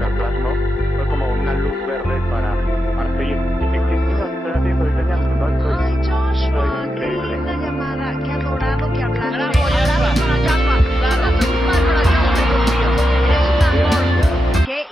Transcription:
Already playing: G3 F4 A4 B4
0.01 G1
0.16 G4
0.48 F4
0.79 G1 G4
1.10 A4
1.42 G4
1.73 F4
2.04 F1 F3 C4 E4
2.36 C4
2.51 F1
2.66 F1 E4
2.99 C4
3.30 E4
3.60 C2 A4
3.92 E4
4.22 C4
4.54 C2 C3 G3 A3
4.85 C4
5.01 C2
5.16 E4
5.47 C4
5.78 C2 E4
6.11 A4
6.41 E4
6.72 C4
7.03 D2 D3 C4 F4
7.35 C4
7.50 D2
7.66 D2 F4
7.98 C4
8.29 F4
8.60 A1 A4
8.91 F4
9.23 C4
9.54 A#1 A#2 D3 F3 C4 D4 F4 D5, kick, floor tom, crash, tambourine
9.85 C4, tambourine
10.16 F4 G4 A#4, snare, tambourine
10.48 A#1 C4 F4 A4, tambourine
10.52 A3
10.79 A#1 A3 C4 F4, kick, floor tom
10.84 A4
11.11 F4, tambourine
11.26 floor tom
11.41 C4 F4 A#4 C5, snare, tambourine
11.73 A1 F4, floor tom, tambourine
12.03 A#1 A#2 D3 C4 F4 C5, floor tom, tambourine
12.35 C4 A#4, tambourine
12.51 A#1
12.67 F4, snare, tambourine
12.98 C2 C4 F4 D5, tambourine
13.28 A3 C4 F4 A4 D5, floor tom
13.60 F2 F4, kick, tambourine
13.76 floor tom
13.90 A3 C4 F4, snare, tambourine
13.94 A4
14.22 A#1 F4 E5, kick, floor tom, tambourine
14.53 C2 C3 E3 G3 C4 E4 C5, kick, floor tom, tambourine

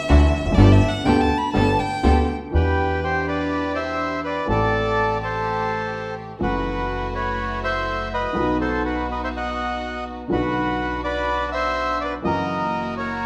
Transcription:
Already playing: E5
0.09 D2 D3 E3 A3 D4 E4 F#4
0.40 E1 E2
0.45 F1 F2
0.52 F#1 F#2 D5
0.57 G1 G2 D3 A3 B3 G4 A4
0.72 E5
0.89 F#5
1.04 D2 D3 A3 B3 G4 A4 G5
1.21 A5
1.38 B5
1.53 G1 G2 D3 A3 B3 G4 A4 A5
1.80 G5
2.03 D2 D3 A3 B3 G4 A4
2.51 E2 B2 E3 D4 E4 G4 B4
2.55 G4
3.04 G4 C5
3.28 B4 D5
3.75 C5 E5
4.24 B4 D5
4.46 A1 A2 E3 A3 C4 G4 A4
4.50 G4 D5
5.23 A4 C5
6.39 F#1 F#2 E3 F#3 A3 C#4 E4 F#4 B4
6.43 F#4
7.15 B4 C#5
7.64 C5 E5
8.14 B4 D#5
8.33 B1 B2 D#3 F#3 B3 D#4 F#4
8.37 F#4
8.61 A4 C5
8.85 F#4 B4
9.11 B4 D#5
9.24 C5 E5
9.36 D#5 F#5
10.28 B1 B2 D3 F#3 D4 F#4
10.32 B1 F#4 B4
11.04 B4 D5
11.52 C5 E5
12.01 B4 D5
12.22 F#1 F#2 E3 F#3 A#3 C#4 E4 F#4 D#5
12.27 A#4
12.97 A#4 C#5

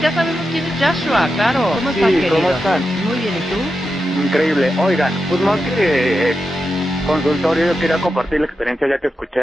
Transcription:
Already playing: E2 B2 E3
0.25 E2 B2 E3
0.40 B2 E3
0.70 B2 E3
0.84 E2 B2 E3
0.99 B2 E3
1.13 E2 B2 E3
1.44 E2 B2 E3
1.59 B2 E3
1.74 F#2 C#3 F#3
2.04 F#2 C#3 F#3
2.34 F#2 C#3 F#3
2.64 F#2 C#3 F#3
2.79 C#3 F#3
3.09 C#3 F#3
3.24 F#2 C#3 F#3
3.39 C#3 F#3
3.54 F#2 C#3 F#3
3.82 F#2 C#3 F#3
3.98 C#3 F#3
4.12 F#2 C#3 F#3

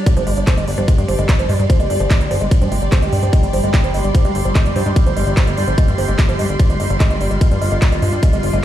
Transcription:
Already playing: G3 G4 D5 F6
0.06 G3 G4, kick, closed hi-hat, ride
0.17 G1 F3, closed hi-hat
0.27 G1 G#3, open hi-hat
0.37 G1 G3, closed hi-hat
0.47 F3, kick, clap, closed hi-hat, ride
0.57 G1 G#3, closed hi-hat
0.68 G1 G3 C6, open hi-hat
0.78 G1 F3, closed hi-hat
0.88 G#3, kick, closed hi-hat, ride
0.98 G2 G3, closed hi-hat
1.08 G1 F3, open hi-hat
1.19 G1 G#3, closed hi-hat
1.29 G3, kick, clap, closed hi-hat, ride
1.39 G1 F3, closed hi-hat
1.49 G2 G#3, open hi-hat
1.59 G2 G3, closed hi-hat
1.70 F3, kick, closed hi-hat, ride
1.80 G1 G#3, closed hi-hat
1.90 G1 G3, open hi-hat
2.00 G1 F3, closed hi-hat
2.11 G#3, kick, clap, closed hi-hat, ride
2.21 G1 G3, closed hi-hat
2.31 G1 F3, open hi-hat
2.41 G1 G#3, closed hi-hat
2.51 G3, kick, closed hi-hat, ride
2.62 G2 F3, closed hi-hat
2.72 G1 G#3, open hi-hat
2.82 G1 G3, closed hi-hat
2.92 F3, kick, clap, closed hi-hat, ride
3.02 G1 G#3, closed hi-hat
3.13 G2 G3, open hi-hat
3.23 G2 F3, closed hi-hat
3.33 G#3, kick, closed hi-hat, ride
3.43 G1 G3, closed hi-hat
3.53 G1 F3, open hi-hat
3.64 G1 G#3, closed hi-hat
3.74 G3, kick, clap, closed hi-hat, ride
3.84 G1 F3, closed hi-hat
3.94 G1 G#3, open hi-hat
4.04 G1 G3, closed hi-hat
4.15 F3, kick, closed hi-hat, ride
4.25 G2 G#3, closed hi-hat
4.35 G1 G3, open hi-hat
4.45 G1 F3, closed hi-hat
4.55 G#3, kick, clap, closed hi-hat, ride
4.66 G1 G3, closed hi-hat
4.76 G2 F3, open hi-hat
4.86 G2 G#3, closed hi-hat
4.96 G3, kick, closed hi-hat, ride
5.06 G1 F3, closed hi-hat
5.17 G1 G#3, open hi-hat
5.27 G1 G3, closed hi-hat
5.37 F3, kick, clap, closed hi-hat, ride
5.47 G1 G#3, closed hi-hat
5.57 G1 G3, open hi-hat
5.68 G1 F3, closed hi-hat
5.78 G#3, kick, closed hi-hat, ride
5.88 G2 G3, closed hi-hat
5.98 G1 F3, open hi-hat
6.08 G1 G#3, closed hi-hat
6.19 G3, kick, clap, closed hi-hat, ride
6.29 G1 F3, closed hi-hat
6.39 G1 G#3, open hi-hat
6.49 G1 G3, closed hi-hat
6.59 G3 F4, kick, closed hi-hat, ride
6.70 G1 G#3, closed hi-hat
6.80 G1 G#3, open hi-hat
6.90 G1 G3, closed hi-hat
7.00 G#3, kick, clap, closed hi-hat, ride
7.10 G1 G#3, closed hi-hat
7.21 G1 G3, open hi-hat
7.31 G1 G#3, closed hi-hat
7.41 G#3, kick, closed hi-hat, ride
7.51 G2 G3, closed hi-hat
7.62 G1 G#3, open hi-hat
7.72 G1 G#3, closed hi-hat
7.82 G3, kick, clap, closed hi-hat, ride
7.92 G1 G#3, closed hi-hat
8.02 G2 G#3, open hi-hat
8.13 G2 G3, closed hi-hat
8.23 G#3, kick, closed hi-hat, ride
8.33 G1 G#3, closed hi-hat
8.43 G1 G3, open hi-hat
8.53 G1 G#3, closed hi-hat

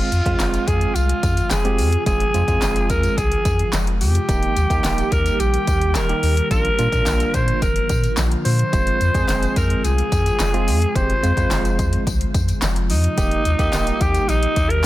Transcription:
Already playing: C3 F3 G#3 F4
0.12 F2, closed hi-hat, tambourine
0.26 F2 G#3 C4 F4, kick, closed hi-hat
0.40 F1, snare, clap, closed hi-hat, tambourine
0.54 closed hi-hat, tambourine
0.67 F2 G#4, kick, closed hi-hat, tambourine
0.81 closed hi-hat
0.95 C2 F4, closed hi-hat, tambourine
1.09 closed hi-hat
1.23 F2, kick, closed hi-hat, tambourine
1.37 closed hi-hat, tambourine
1.51 F1 G#4, snare, clap, closed hi-hat, tambourine
1.65 G#3 C4 G4, closed hi-hat
1.78 F2, open hi-hat, tambourine
1.92 closed hi-hat
2.06 F1 G#3 C4 F4 G#4, kick, closed hi-hat, tambourine
2.20 closed hi-hat
2.34 F2 G#3 C4 F4, closed hi-hat, tambourine
2.48 F2 G#3 C4 F4, kick, closed hi-hat, tambourine
2.62 F1, snare, clap, closed hi-hat, tambourine
2.76 closed hi-hat, tambourine
2.90 F2 A#4, kick, closed hi-hat, tambourine
3.03 closed hi-hat, tambourine
3.17 C2 G#4, kick, closed hi-hat, tambourine
3.32 closed hi-hat
3.45 F2, kick, closed hi-hat, tambourine
3.59 closed hi-hat
3.73 F1, snare, clap, closed hi-hat, tambourine
3.87 closed hi-hat
4.01 F2 G4, open hi-hat, tambourine
4.15 closed hi-hat
4.29 D#1 D#3 G3 A#3 D#4 G4, kick, closed hi-hat, tambourine
4.43 closed hi-hat
4.56 D#2, closed hi-hat, tambourine
4.70 D#2 A#3 D#4 G4, kick, closed hi-hat, tambourine
4.84 D#1, snare, clap, closed hi-hat, tambourine
4.98 closed hi-hat, tambourine
5.12 D#2 A#4, kick, closed hi-hat, tambourine
5.26 closed hi-hat, tambourine
5.40 A#1 G4, closed hi-hat, tambourine
5.54 closed hi-hat
5.67 D#2, kick, closed hi-hat, tambourine
5.81 closed hi-hat
5.95 D#1 A#4, snare, clap, closed hi-hat, tambourine
6.09 A#3 D#4 G4, closed hi-hat
6.23 D#2, open hi-hat, tambourine
6.37 closed hi-hat
6.51 A#1 D3 F3 A#3 D4 F4 A#4, kick, closed hi-hat, tambourine
6.65 closed hi-hat
6.78 A#2 A#3 D4 F4, closed hi-hat, tambourine
6.92 A#2 A#3 D4 F4, kick, closed hi-hat, tambourine
7.06 A#1, snare, clap, closed hi-hat, tambourine
7.20 closed hi-hat, tambourine
7.34 A#2 C5, kick, closed hi-hat, tambourine
7.48 closed hi-hat
7.62 F1 A#4, kick, closed hi-hat, tambourine
7.76 closed hi-hat
7.89 A#2, kick, closed hi-hat, tambourine
8.03 closed hi-hat, tambourine
8.17 A#1, snare, clap, closed hi-hat, tambourine
8.31 closed hi-hat
8.45 A#2 C5, open hi-hat, tambourine
8.59 closed hi-hat
8.73 F1 C3 G#3 C4 F4, kick, closed hi-hat, tambourine
8.87 closed hi-hat
9.01 F2, closed hi-hat, tambourine
9.14 F2 G#3 C4 G#4, kick, closed hi-hat, tambourine
9.29 F1, snare, clap, closed hi-hat, tambourine
9.43 closed hi-hat, tambourine
9.56 F2 A#4, kick, closed hi-hat, tambourine
9.70 closed hi-hat
9.84 C2 G#4, closed hi-hat, tambourine
9.98 closed hi-hat
10.12 F2, kick, closed hi-hat, tambourine
10.26 closed hi-hat, tambourine
10.40 F1, snare, clap, closed hi-hat, tambourine
10.54 G#3 C4 F4, closed hi-hat
10.68 F2, open hi-hat, tambourine
10.82 closed hi-hat
10.95 F1 G#3 C4 G4 C5, kick, closed hi-hat, tambourine
11.10 closed hi-hat
11.23 F2 G#3 C4 F4, closed hi-hat, tambourine
11.37 F2 G#3 C4 F4, kick, closed hi-hat, tambourine
11.51 F1, snare, clap, closed hi-hat, tambourine
11.65 closed hi-hat, tambourine
11.79 F2, kick, closed hi-hat, tambourine
11.93 closed hi-hat
12.07 C2, kick, closed hi-hat, tambourine
12.21 closed hi-hat
12.34 F2, kick, closed hi-hat, tambourine
12.48 closed hi-hat, tambourine
12.62 F1, snare, clap, closed hi-hat, tambourine
12.76 closed hi-hat
12.90 F2 D#4, open hi-hat, tambourine
13.04 closed hi-hat
13.17 D#1 D#3 G3 A#3 D#4 G4, kick, closed hi-hat, tambourine
13.31 closed hi-hat
13.45 D#2, closed hi-hat, tambourine
13.59 D#2 A#3 D#4 G4, kick, closed hi-hat, tambourine
13.73 D#1, snare, clap, closed hi-hat, tambourine
13.87 closed hi-hat, tambourine
14.01 D#2 G4, kick, closed hi-hat, tambourine
14.14 closed hi-hat, tambourine
14.28 A#1 D#4, closed hi-hat, tambourine
14.43 closed hi-hat
14.56 D#2, kick, closed hi-hat, tambourine
14.70 A#4, closed hi-hat

